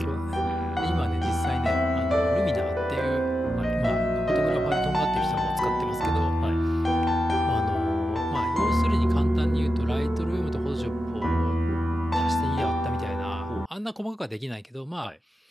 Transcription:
Already playing: E2 G3 B4
0.33 B3 G4 G5
0.77 E2 F#5
1.22 G3 G5
1.45 F#5
1.66 C4 E5
2.11 A4 D5
2.55 G4
2.77 B4
2.97 C4 C5
3.44 A#1
3.63 D#5
3.84 F#3 E5
4.27 C#4 F#4 D#5
4.50 E5
4.72 B1 F#5
4.95 A5
5.17 D#3 G5
5.37 A5
5.59 B3 F#4 B5
6.01 E2 A5
6.44 E3
6.85 B3 G5
7.07 A5
7.30 G4 G5
7.75 E4
8.16 B3 A5
8.35 B5
8.56 D#1 D#2 C6
9.02 F#3
9.43 B3
9.89 A4
10.32 F#4
10.78 B3
11.22 E2 B5
11.69 G3
12.12 B3 A5
12.58 G4 G5
13.08 B3
13.56 G3

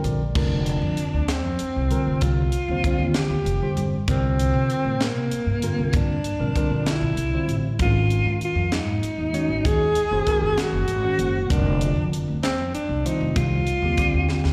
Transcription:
Already playing: D3 G3 C4 F4 A#4
0.04 A#1 D5, closed hi-hat
0.35 F1 D3 G3 C4 D4 F4 A#4, kick, crash
0.66 closed hi-hat
0.82 F2
0.97 muted upright bass stroke, closed hi-hat
1.14 D2
1.28 C4, snare, closed hi-hat
1.45 F2
1.59 muted upright bass stroke, closed hi-hat
1.76 C2
1.90 D3 G3 C4 F4 A#4, closed hi-hat
2.07 F1
2.21 C2 F4, kick, closed hi-hat
2.52 muted upright bass stroke, closed hi-hat
2.68 D#2 D3 G3 C4 F4 C5
2.84 D3 G3 C4 F4 C5, muted upright bass stroke, kick, closed hi-hat
2.98 D#2
3.14 G4, snare, closed hi-hat
3.30 D#2
3.45 F1, closed hi-hat
3.62 D3 G3 C4 F4 C5
3.77 G2, closed hi-hat
4.08 C2 D3 G3 C4 F4 A#4, kick, closed hi-hat
4.39 closed hi-hat
4.54 C3
4.69 muted upright bass stroke, closed hi-hat
4.84 A2
5.01 A#3, snare, closed hi-hat
5.16 C3
5.31 muted upright bass stroke, closed hi-hat
5.46 G2
5.62 D3 G3 C4 F4 A#4, closed hi-hat
5.78 C2
5.93 G2 D4, kick, closed hi-hat
6.24 muted upright bass stroke, closed hi-hat
6.39 A#1 D3 G3 C4 F4 A#4
6.55 D3 G3 C4 F4 A#4, muted upright bass stroke, kick, closed hi-hat
6.70 A#1
6.86 E4, snare, closed hi-hat
7.01 A#1
7.16 C2, closed hi-hat
7.33 D3 G3 C4 F4 C5
7.48 A1, closed hi-hat
7.79 G#1 D#3 F#3 G#3 C#4 F4 A#4, kick, closed hi-hat
8.10 closed hi-hat
8.25 G#2
8.40 muted upright bass stroke, closed hi-hat
8.44 F4
8.55 F2
8.72 D#4, snare, closed hi-hat
8.86 G#2
9.02 muted upright bass stroke, closed hi-hat
9.18 D#2
9.33 D#3 G#3 C#4 F#4 C#5, closed hi-hat
9.48 G#1
9.65 D#2 G#4, kick, closed hi-hat
9.95 muted upright bass stroke, closed hi-hat
10.11 F#1 D#3 G#3 C#4 F#4 C5
10.27 D#3 G#3 C#4 F#4 A#4, kick, closed hi-hat
10.42 F#1
10.58 F#4, snare, closed hi-hat
10.73 F#1
10.88 G#1, closed hi-hat
11.04 D#3 G#3 C#4 F#4 C5
11.19 F#1, closed hi-hat
11.50 F1 D3 G3 C4 D4 F4 A#4, kick, closed hi-hat
11.81 closed hi-hat
11.96 F2
12.12 muted upright bass stroke, closed hi-hat
12.28 D2
12.43 C4, snare, closed hi-hat
12.58 F2
12.74 D4, muted upright bass stroke, closed hi-hat
12.89 C2
13.05 D#3 G3 C4 D#4 F4 C5, closed hi-hat
13.21 F1
13.36 C2 F4, kick, closed hi-hat
13.66 muted upright bass stroke, closed hi-hat
13.82 D#2 D3 G3 C4 F4 G4
13.97 D3 G3 C4 F4 G4, muted upright bass stroke, kick, closed hi-hat
14.14 D#2
14.29 snare
14.44 D#2, snare

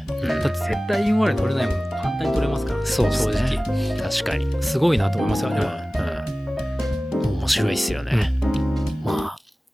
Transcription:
0.07 C#2 C#5, ride
0.28 D#5, snare
0.39 F2, hi-hat pedal, ride
0.61 F5
0.72 G2 G5, ride
0.93 F5, snare, ride
1.05 G#2, hi-hat pedal
1.26 A#3 C#4 F4 G4, ride
1.38 G2 C#5, ride
1.50 snare
1.60 D#5, snare
1.70 F2, hi-hat pedal, ride
1.91 F5, ride
2.03 C2 G5, ride
2.23 A#3 C4 E4 G4 E5, snare
2.34 A#1, hi-hat pedal, ride
2.56 ride
2.68 G#1 A#4, ride
2.89 C5, snare
3.00 G1 G#3 C4 D#4 G4 D#5, hi-hat pedal, ride
3.33 F1 D#5, ride
3.57 F5
3.65 G#1 C5, hi-hat pedal, ride
3.85 ride
3.90 D#5
3.98 A#1 C#5, ride
4.21 A#4
4.31 C#2, hi-hat pedal, ride
4.52 C5, ride
4.63 D#2 C#5, ride
4.96 G2 F5, hi-hat pedal, high tom
5.07 mid tom
5.18 G#2 F3 A#3 C4 D#4 G5, mid tom
5.28 G#2, kick, crash
5.33 G#5
5.52 F5
5.61 F2, hi-hat pedal, ride
5.94 D#2 D#5, snare, ride
6.14 kick
6.27 C#2, hi-hat pedal, ride
6.47 C#5
6.57 C2 D#5, ride
6.79 C5, snare, ride
6.91 D#2, hi-hat pedal
7.12 G3 A3 C4 D#4, ride
7.24 C2, ride
7.55 A1 G3 A3 C4 F4, hi-hat pedal, ride
7.76 muted upright bass stroke
7.88 A#1, ride
8.21 C2, hi-hat pedal, ride
8.42 G#3 C4 C#4 D#4, ride
8.53 C#2, ride
8.75 snare
8.86 D#2, hi-hat pedal, ride
9.06 G#3 A#3 D#4 G4, snare
9.18 F2, ride

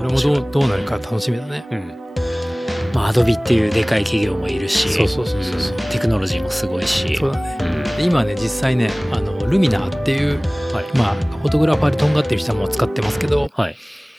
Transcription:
0.09 B1 B3 D4 F#4 B4, kick, closed hi-hat
0.35 B1, closed hi-hat
0.61 B1, snare, closed hi-hat
0.87 D2, closed hi-hat
2.16 E2 B2 E3 E4 G4 B4, kick, closed hi-hat, crash
2.42 closed hi-hat
2.68 E2, snare, closed hi-hat
2.81 mid tom
2.94 E2, kick, closed hi-hat
3.20 E2 E5, kick, closed hi-hat
3.46 E2 C5, closed hi-hat, mid tom, cowbell
3.58 mid tom
3.71 E2, snare, closed hi-hat
3.97 E2 B4, closed hi-hat
4.23 B1 B3 D4 F#4 A4, closed hi-hat
4.49 G4, closed hi-hat
4.75 B1 A4, snare, closed hi-hat
4.88 mid tom
5.01 B1, kick, closed hi-hat
5.27 B1 B4, kick, closed hi-hat
5.52 B1 B4, closed hi-hat, mid tom, cowbell
5.65 mid tom
5.78 B1 D5, snare, closed hi-hat
6.04 B1, kick, closed hi-hat
6.30 A1 A3 C4 F#4 C5, kick, closed hi-hat
6.56 closed hi-hat
6.82 A1, snare, closed hi-hat
6.95 mid tom
7.08 A1, kick, closed hi-hat
7.33 A1 F#5, kick, closed hi-hat
7.59 A1 D5, closed hi-hat, mid tom, cowbell
7.72 mid tom
7.85 A1, snare, closed hi-hat
8.11 A1 C5, closed hi-hat
8.37 G1 B3 D4 G4 B4, closed hi-hat
8.63 G4, closed hi-hat
8.89 G1 A4, snare, closed hi-hat
9.01 mid tom
9.14 G1, kick, closed hi-hat
9.40 G1 B4, kick, closed hi-hat
9.66 G1 B4, closed hi-hat, mid tom, cowbell
9.79 mid tom
9.92 G1 D5, closed hi-hat, high tom
10.18 G1, closed hi-hat, mid tom
10.31 floor tom
10.44 E2 B2 E3 E4 G4 B4, kick, crash
10.70 closed hi-hat
10.96 E2, snare, closed hi-hat
11.08 mid tom
11.21 E2, kick, closed hi-hat
11.47 E2 E5, kick, closed hi-hat
11.73 E2 C5, closed hi-hat, mid tom, cowbell
11.86 mid tom
11.99 E2, snare, closed hi-hat
12.25 E2 B4, closed hi-hat
12.50 B1 B3 D4 F#4 A4, closed hi-hat
12.76 G4, closed hi-hat
13.02 B1 A4, snare, closed hi-hat
13.15 mid tom
13.28 B1, kick, closed hi-hat

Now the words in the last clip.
俺もどう、どうなるか楽しみだね。うん。まあ、アドビっていうでかい企業もいるし。そうそうそうそうそうんテクノロジーもすごいし。そうだね。うんで。今ね、実際ね、あの、ルミナーっていう、はい。まあ、フォトグラファーでとんがってる人はもう使ってますけど、はい。